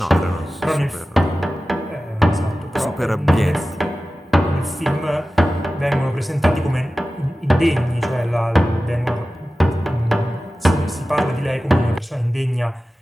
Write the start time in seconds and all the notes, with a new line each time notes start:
0.11 frame drum
0.50 frame drum
0.62 frame drum
0.90 frame drum
1.16 frame drum
1.43 frame drum
1.56 frame drum
1.70 frame drum
2.22 frame drum
2.62 frame drum
2.75 frame drum
3.02 frame drum
3.28 frame drum
3.55 frame drum
3.68 frame drum
3.81 frame drum
4.33 frame drum
4.73 frame drum
4.86 frame drum
5.13 frame drum
5.38 frame drum
5.65 frame drum
5.79 frame drum
5.92 frame drum
6.44 frame drum
6.84 frame drum
6.98 frame drum
7.24 frame drum
7.50 frame drum
7.76 frame drum
7.90 frame drum
8.03 frame drum
8.55 frame drum
8.94 frame drum
9.07 frame drum
9.35 frame drum
9.60 frame drum
9.86 frame drum
9.99 frame drum
10.11 frame drum
10.65 frame drum
11.05 frame drum
11.18 frame drum
11.45 frame drum
11.71 frame drum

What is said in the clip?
No, erano Però super... Nel, eh, esatto, però super ambienti. Nel, nel, film vengono presentati come indegni, cioè la, vengono, mm, si parla di lei come di una persona indegna